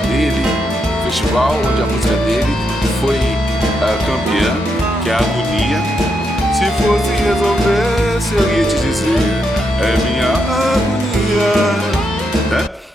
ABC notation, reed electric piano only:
X:1
M:4/4
L:1/8
Q:"Swing" 1/4=151
K:Am
V:1 name="Reed electric piano"
[A,CEG]4- [A,CEG] z3 | [A,CEG]4- [A,CEG] z3 | z4 z [A,CEG] z [B,DEB] | z8 |
z3 [CDFA]3 z2 | z3 [CEGA]3 z2 | z [CEGA] z [B,DE^G] z4 | [G,A,CEG] z6 z |]